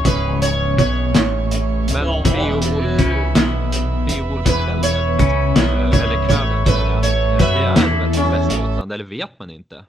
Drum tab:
HH |xxxxxx|xxxxxx|xxxxxx|xxxxxx|
SD |---o--|---o--|---o--|---o--|
BD |o-o---|o-o---|o-o-oo|o-o---|